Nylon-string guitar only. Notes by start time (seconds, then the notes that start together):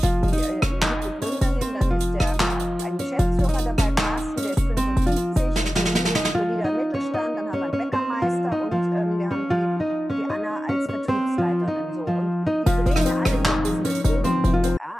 0.03 F3 F4
0.33 D#4 D#5
0.62 C#4 C#5
0.82 D#4 D#5
1.22 C#4 C#5
1.41 C#4 C#5
1.61 C4 C5
1.91 F3 F4
2.20 D#4 D#5
2.40 F3 F4
2.99 C#4 C#5
3.19 F3 F4
3.48 D#4 D#5
3.78 C#4 C#5
3.98 D#4 D#5
4.37 C#4 C#5
4.57 C#4 C#5
4.77 C4 C5
5.06 F3 F4
5.36 D#4 D#5
5.75 F3 F4
6.15 D#4 D#5
6.35 F3 F4
6.64 D#4 D#5
6.94 C#4 C#5
7.14 D#4 D#5
7.53 C#4 C#5
7.73 C#4 C#5
7.92 C4 C5
8.22 F3 F4
8.52 D#4 D#5
8.71 F3 F4
9.31 C#4 C#5
9.50 F3 F4
9.80 D#4 D#5
10.10 C#4 C#5
10.29 D#4 D#5
10.69 C#4 C#5
10.89 C#4 C#5
11.08 C4 C5
11.38 F3 F4
11.68 D#4 D#5
12.07 F3 F4
12.47 D#4 D#5
12.66 F3 F4
12.96 D#4 D#5
13.25 C#4 C#5
13.45 D#4 D#5
13.85 C#4 C#5
14.04 C#4 C#5
14.24 C4 C5
14.54 F3 F4